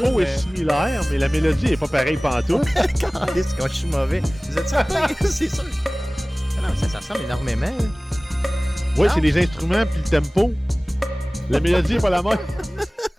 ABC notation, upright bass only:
X:1
M:4/4
L:1/16
Q:"Swing 16ths" 1/4=93
K:none
V:1 name="Upright bass" clef=bass
C,,3 C,,3 C,,3 G,,, z C,,3 C,, z | C,,3 C,,3 C,,3 G,,, z C,,3 C,, z | C,,3 C,,3 C,,3 G,,, z C,,3 C,, z | C,,3 C,,3 C,,3 G,,, z C,,3 C,, z |
C,,3 C,,3 C,,3 G,,, z C,,3 C,, z |]